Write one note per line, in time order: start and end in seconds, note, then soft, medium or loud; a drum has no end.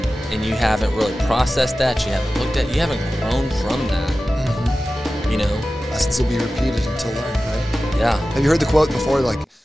0.00 0.56 D2 loud
0.00 0.12 C5 medium
0.00 kick loud
0.00 ride loud
0.12 0.22 A4 medium
0.22 0.42 B4 medium
0.22 snare soft
0.22 ride medium
0.42 0.52 C5 medium
0.42 snare soft
0.42 ride medium
0.52 0.62 E5 medium
0.61 0.79 C2 loud
0.61 0.81 B4 loud
0.61 kick loud
0.61 ride loud
0.81 1.16 B1 loud
0.81 0.91 A4 medium
0.81 kick medium
0.81 ride medium
0.91 1.10 B4 medium
1.00 snare loud
1.00 ride loud
1.10 1.20 C5 medium
1.20 1.37 G2 medium
1.20 1.29 E5 medium
1.20 kick medium
1.20 snare soft
1.20 ride medium
1.30 1.49 B4 medium
1.39 1.91 C2 loud
1.39 kick loud
1.39 ride loud
1.49 1.58 D5 medium
1.59 1.77 E5 medium
1.59 snare soft
1.59 ride medium
1.77 1.87 D5 medium
1.77 ride medium
1.86 1.96 A4 medium
1.97 2.48 A1 loud
1.97 2.16 E5 loud
1.97 kick loud
1.97 crash loud
2.16 2.26 C5 medium
2.16 ride medium
2.26 2.45 A4 medium
2.35 snare loud
2.35 ride loud
2.46 2.56 C5 medium
2.54 2.72 C2 loud
2.54 2.66 D5 medium
2.54 kick medium
2.54 snare soft
2.54 ride medium
2.65 2.84 C5 medium
2.73 3.25 A1 loud
2.73 kick loud
2.73 ride loud
2.84 2.94 A4 medium
2.92 3.13 B4 medium
2.92 ride medium
3.12 3.22 C5 medium
3.12 snare soft
3.12 ride medium
3.22 3.32 E5 medium
3.31 3.49 G1 loud
3.31 3.50 B4 medium
3.31 kick loud
3.31 ride loud
3.50 3.85 F#1 loud
3.50 3.61 A4 medium
3.50 kick medium
3.50 ride medium
3.61 3.80 B4 medium
3.70 snare loud
3.70 ride loud
3.80 3.89 C5 medium
3.89 4.06 D2 medium
3.89 3.99 D5 medium
3.89 kick medium
3.89 ride medium
3.99 4.18 B4 medium
4.08 4.60 G1 loud
4.08 kick loud
4.08 snare medium
4.19 4.28 D5 medium
4.28 4.48 E5 medium
4.28 kick medium
4.47 4.57 D5 medium
4.47 floor tom loud
4.58 4.67 A4 medium
4.66 5.18 D2 loud
4.66 4.86 F#5 loud
4.66 kick loud
4.66 crash loud
4.85 4.96 D5 medium
4.85 ride medium
4.96 5.16 A4 medium
5.05 snare loud
5.05 ride loud
5.16 5.25 C5 medium
5.24 5.41 F#2 loud
5.24 5.35 D5 medium
5.24 kick medium
5.24 ride medium
5.35 5.54 C5 medium
5.43 5.95 D2 loud
5.43 kick loud
5.43 snare soft
5.43 ride loud
5.54 5.63 A4 medium
5.62 5.82 B4 medium
5.62 ride medium
5.81 5.91 C5 medium
5.81 snare soft
5.81 ride medium
5.91 6.01 E5 medium
6.00 6.18 C2 loud
6.00 6.19 B4 loud
6.00 kick loud
6.00 ride loud
6.19 6.54 B1 loud
6.19 6.29 A4 medium
6.19 kick medium
6.19 ride medium
6.29 6.49 B4 medium
6.39 snare loud
6.39 ride loud
6.49 6.58 C5 medium
6.58 6.76 G2 medium
6.58 6.68 E5 medium
6.58 kick medium
6.58 snare soft
6.58 ride medium
6.68 6.87 B4 medium
6.77 7.29 C2 loud
6.77 kick loud
6.77 ride loud
6.87 6.96 D5 medium
6.96 7.15 E5 medium
6.96 ride medium
7.16 7.26 D5 medium
7.16 ride medium
7.26 7.35 A4 medium
7.35 7.87 A1 loud
7.35 7.54 E5 loud
7.35 kick loud
7.35 crash loud
7.54 7.64 C5 medium
7.54 ride medium
7.64 7.83 A4 medium
7.73 snare loud
7.73 ride loud
7.84 7.93 C5 medium
7.92 8.10 C2 loud
7.92 8.03 D5 medium
7.92 kick medium
7.92 ride medium
8.03 8.21 C5 medium
8.11 8.64 A1 loud
8.11 kick loud
8.11 snare soft
8.11 ride loud
8.22 8.31 A4 medium
8.31 8.50 B4 medium
8.31 ride medium
8.50 8.60 C5 medium
8.50 ride medium
8.60 8.70 E5 medium
8.69 8.87 G1 loud
8.69 8.89 B4 loud
8.69 kick loud
8.69 ride loud
8.89 9.24 F#1 loud
8.89 8.99 A4 medium
8.89 snare medium
8.98 9.18 B4 medium
9.09 snare medium
9.18 9.27 C5 medium
9.27 9.44 D2 medium
9.27 9.37 D5 medium
9.37 9.44 B4 medium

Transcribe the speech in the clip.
and you haven't really processed that you haven't looked at you haven't grown from that mm-hmm. you know lessons will be repeated until learned right yeah have you heard the quote before like